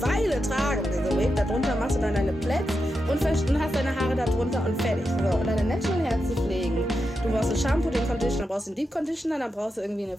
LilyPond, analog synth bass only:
\new Staff \with { instrumentName = "Analog synth bass" } { \clef bass \time 4/4 \key bes \dorian \tempo 4 = 114 aes,,8 aes,,8 aes,,8 aes,,8 aes,,8 aes,,8 aes,,8 des,8 | ees,8 ees,8 ees,8 ees,8 ees,8 ees,8 ees,8 ees,8 | f,8 f,8 f,8 f,8 f,8 f,8 f,8 a,,8 | bes,,8 bes,,8 bes,,8 bes,,8 bes,,8 bes,,8 bes,,8 g,,8 | }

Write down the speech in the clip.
Weile tragen, diese Wig. Darunter machst du dann deine Plätze und hast deine Haare darunter und fertig. So, und deine Natural Hair zu pflegen. Du brauchst ein Shampoo, den Conditioner, brauchst einen Deep Conditioner, dann brauchst du irgendwie eine